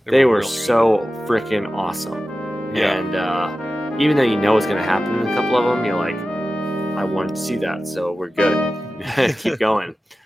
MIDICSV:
0, 0, Header, 1, 6, 480
1, 0, Start_track
1, 0, Key_signature, -3, "major"
1, 0, Tempo, 660793
1, 219, Time_signature, 3, 2, 24, 8
1, 4056, Tempo, 698487
1, 6730, End_track
2, 0, Start_track
2, 0, Title_t, "Trumpet"
2, 0, Program_c, 0, 56
2, 212, Note_on_c, 0, 67, 49
2, 577, Note_on_c, 0, 68, 47
2, 588, Note_off_c, 0, 67, 0
2, 688, Note_off_c, 0, 68, 0
2, 692, Note_on_c, 0, 70, 49
2, 941, Note_on_c, 0, 77, 57
2, 952, Note_off_c, 0, 70, 0
2, 1184, Note_on_c, 0, 75, 49
2, 1195, Note_off_c, 0, 77, 0
2, 1536, Note_off_c, 0, 75, 0
2, 1540, Note_on_c, 0, 74, 57
2, 1654, Note_off_c, 0, 74, 0
2, 1659, Note_on_c, 0, 72, 67
2, 2007, Note_off_c, 0, 72, 0
2, 2022, Note_on_c, 0, 75, 67
2, 2135, Note_off_c, 0, 75, 0
2, 2139, Note_on_c, 0, 75, 70
2, 2376, Note_on_c, 0, 72, 71
2, 2387, Note_off_c, 0, 75, 0
2, 2598, Note_off_c, 0, 72, 0
2, 2603, Note_on_c, 0, 70, 71
2, 2834, Note_off_c, 0, 70, 0
2, 2838, Note_on_c, 0, 68, 74
2, 3087, Note_on_c, 0, 67, 90
2, 3098, Note_off_c, 0, 68, 0
2, 3450, Note_on_c, 0, 70, 81
2, 3461, Note_off_c, 0, 67, 0
2, 3562, Note_on_c, 0, 72, 83
2, 3573, Note_off_c, 0, 70, 0
2, 3808, Note_off_c, 0, 72, 0
2, 3812, Note_on_c, 0, 79, 91
2, 4049, Note_on_c, 0, 77, 75
2, 4060, Note_off_c, 0, 79, 0
2, 4403, Note_on_c, 0, 74, 62
2, 4413, Note_off_c, 0, 77, 0
2, 4523, Note_on_c, 0, 75, 77
2, 4534, Note_off_c, 0, 74, 0
2, 5495, Note_off_c, 0, 75, 0
2, 5980, Note_on_c, 0, 75, 94
2, 6192, Note_off_c, 0, 75, 0
2, 6730, End_track
3, 0, Start_track
3, 0, Title_t, "French horn"
3, 0, Program_c, 1, 60
3, 217, Note_on_c, 1, 63, 36
3, 674, Note_off_c, 1, 63, 0
3, 696, Note_on_c, 1, 65, 39
3, 1178, Note_on_c, 1, 63, 37
3, 1189, Note_off_c, 1, 65, 0
3, 1647, Note_off_c, 1, 63, 0
3, 1652, Note_on_c, 1, 63, 48
3, 2587, Note_off_c, 1, 63, 0
3, 2602, Note_on_c, 1, 63, 56
3, 3070, Note_off_c, 1, 63, 0
3, 3079, Note_on_c, 1, 63, 66
3, 3566, Note_on_c, 1, 65, 63
3, 3577, Note_off_c, 1, 63, 0
3, 3809, Note_on_c, 1, 63, 63
3, 3820, Note_off_c, 1, 65, 0
3, 4055, Note_on_c, 1, 62, 55
3, 4065, Note_off_c, 1, 63, 0
3, 4519, Note_off_c, 1, 62, 0
3, 4523, Note_on_c, 1, 63, 54
3, 5722, Note_off_c, 1, 63, 0
3, 5976, Note_on_c, 1, 63, 77
3, 6190, Note_off_c, 1, 63, 0
3, 6730, End_track
4, 0, Start_track
4, 0, Title_t, "Trumpet"
4, 0, Program_c, 2, 56
4, 213, Note_on_c, 2, 55, 42
4, 554, Note_off_c, 2, 55, 0
4, 573, Note_on_c, 2, 56, 37
4, 681, Note_on_c, 2, 58, 43
4, 692, Note_off_c, 2, 56, 0
4, 931, Note_on_c, 2, 65, 47
4, 942, Note_off_c, 2, 58, 0
4, 1170, Note_on_c, 2, 63, 43
4, 1181, Note_off_c, 2, 65, 0
4, 1528, Note_off_c, 2, 63, 0
4, 1532, Note_on_c, 2, 62, 48
4, 1587, Note_off_c, 2, 62, 0
4, 1640, Note_on_c, 2, 60, 51
4, 1999, Note_on_c, 2, 63, 49
4, 2010, Note_off_c, 2, 60, 0
4, 2123, Note_off_c, 2, 63, 0
4, 2127, Note_on_c, 2, 63, 62
4, 2357, Note_off_c, 2, 63, 0
4, 2362, Note_on_c, 2, 60, 57
4, 2600, Note_off_c, 2, 60, 0
4, 2605, Note_on_c, 2, 58, 61
4, 2839, Note_off_c, 2, 58, 0
4, 2849, Note_on_c, 2, 56, 67
4, 3086, Note_on_c, 2, 55, 70
4, 3097, Note_off_c, 2, 56, 0
4, 3442, Note_off_c, 2, 55, 0
4, 3446, Note_on_c, 2, 58, 64
4, 3577, Note_on_c, 2, 60, 72
4, 3588, Note_off_c, 2, 58, 0
4, 3806, Note_off_c, 2, 60, 0
4, 3811, Note_on_c, 2, 67, 72
4, 4049, Note_off_c, 2, 67, 0
4, 4053, Note_on_c, 2, 65, 61
4, 4410, Note_on_c, 2, 62, 58
4, 4420, Note_off_c, 2, 65, 0
4, 4522, Note_off_c, 2, 62, 0
4, 4526, Note_on_c, 2, 63, 58
4, 5477, Note_off_c, 2, 63, 0
4, 5978, Note_on_c, 2, 63, 72
4, 6191, Note_off_c, 2, 63, 0
4, 6730, End_track
5, 0, Start_track
5, 0, Title_t, "Trombone"
5, 0, Program_c, 3, 57
5, 221, Note_on_c, 3, 58, 37
5, 1178, Note_on_c, 3, 55, 39
5, 1189, Note_off_c, 3, 58, 0
5, 1647, Note_off_c, 3, 55, 0
5, 1652, Note_on_c, 3, 56, 44
5, 2121, Note_off_c, 3, 56, 0
5, 2129, Note_on_c, 3, 58, 49
5, 2603, Note_on_c, 3, 60, 51
5, 2614, Note_off_c, 3, 58, 0
5, 3072, Note_off_c, 3, 60, 0
5, 3076, Note_on_c, 3, 58, 61
5, 3562, Note_on_c, 3, 56, 62
5, 3573, Note_off_c, 3, 58, 0
5, 4045, Note_off_c, 3, 56, 0
5, 4050, Note_on_c, 3, 56, 56
5, 4522, Note_on_c, 3, 55, 54
5, 4532, Note_off_c, 3, 56, 0
5, 5746, Note_off_c, 3, 55, 0
5, 5981, Note_on_c, 3, 55, 76
5, 6193, Note_off_c, 3, 55, 0
5, 6730, End_track
6, 0, Start_track
6, 0, Title_t, "Tuba"
6, 0, Program_c, 4, 58
6, 219, Note_on_c, 4, 39, 45
6, 3055, Note_off_c, 4, 39, 0
6, 3084, Note_on_c, 4, 31, 68
6, 3563, Note_on_c, 4, 32, 66
6, 3574, Note_off_c, 4, 31, 0
6, 4056, Note_on_c, 4, 34, 62
6, 4067, Note_off_c, 4, 32, 0
6, 4526, Note_off_c, 4, 34, 0
6, 4530, Note_on_c, 4, 39, 56
6, 5726, Note_off_c, 4, 39, 0
6, 5987, Note_on_c, 4, 39, 79
6, 6196, Note_off_c, 4, 39, 0
6, 6730, End_track
0, 0, End_of_file